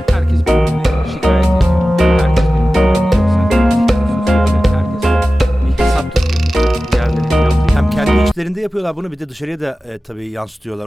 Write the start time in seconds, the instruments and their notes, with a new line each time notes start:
0.08 sub bass D#2, kick, closed hi-hat, cowbell
0.30 tonewheel organ D#2 A#2
0.46 sub bass A#1, bass clarinet D#3, tonewheel organ A#3 D#4 F#4, clean electric guitar F#4 A#4 D#5, closed hi-hat
0.67 tonewheel organ D#2 A#2, closed hi-hat
0.85 sub bass C2, bass clarinet D#3, kick, cross-stick, closed hi-hat, cowbell
1.05 tonewheel organ D#2 A#2
1.23 sub bass C#2, bass clarinet F#3, tonewheel organ A#3 D#4 F#4, clean electric guitar F#4 A#4 D#5, closed hi-hat
1.43 tonewheel organ D#2 A#2, muted clean electric guitar stroke, closed hi-hat
1.61 sub bass D#2, bass clarinet F3, kick, closed hi-hat
1.81 tonewheel organ D#2 A#2
1.98 sub bass C#2, tonewheel organ A#3 D#4 F#4, clean electric guitar F#4 A#4 D#5, closed hi-hat
2.19 sub bass C2, bass clarinet D#3, closed hi-hat
2.37 sub bass A#1, kick, cross-stick, closed hi-hat, cowbell
2.57 tonewheel organ D#2 A#2
2.74 sub bass C2, bass clarinet F#3, tonewheel organ A#3 D#4 F#4, clean electric guitar F#4 A#4 D#5, closed hi-hat
2.95 tonewheel organ D#2 A#2, closed hi-hat
3.12 sub bass F2, bass clarinet G#3, kick, closed hi-hat, cowbell
3.34 tonewheel organ F2 C3
3.50 sub bass C2, tonewheel organ G#3 C4 F4, bass clarinet A#3, clean electric guitar G#4 C5 F5, closed hi-hat
3.71 tonewheel organ F2 C3, closed hi-hat
3.88 sub bass C#2, bass clarinet G#3, kick, cross-stick, closed hi-hat, cowbell
4.09 tonewheel organ F2 C3
4.27 sub bass D#2, tonewheel organ G#3 C4 F4, clean electric guitar G#4 C5 F5, closed hi-hat
4.47 tonewheel organ F2 C3, muted clean electric guitar stroke, closed hi-hat
4.64 sub bass F2, kick, closed hi-hat, cowbell
4.86 tonewheel organ F2 C3
5.02 sub bass D#2, tonewheel organ G#3 C4 F4, clean electric guitar G#4 C5 F5, closed hi-hat
5.22 sub bass C#2, closed hi-hat
5.40 sub bass C2, kick, cross-stick, closed hi-hat, cowbell
5.62 tonewheel organ F2 C3
5.78 sub bass A#1, tonewheel organ G#3 C4 F4, clean electric guitar G#4 C5 F5, open hi-hat
5.98 tonewheel organ F2 C3, closed hi-hat
6.16 sub bass D#2, kick, closed hi-hat, cowbell, vibraslap
6.37 tonewheel organ D#2 A#2
6.55 sub bass A#1, tonewheel organ A#3 D#4 F#4, clean electric guitar F#4 A#4 D#5, closed hi-hat
6.75 tonewheel organ D#2 A#2, closed hi-hat
6.92 sub bass C2, bass clarinet D#3, kick, cross-stick, closed hi-hat, cowbell
7.13 tonewheel organ D#2 A#2
7.30 sub bass C#2, tonewheel organ A#3 D#4 F#4, clean electric guitar F#4 A#4 D#5, closed hi-hat
7.51 tonewheel organ D#2 A#2, muted clean electric guitar stroke, closed hi-hat
7.69 sub bass D#2, bass clarinet G#3, kick, closed hi-hat
7.89 tonewheel organ D#2 A#2
8.06 sub bass C#2, tonewheel organ A#3 D#4 F#4, clean electric guitar F#4 A#4 D#5, closed hi-hat
8.26 sub bass C2, closed hi-hat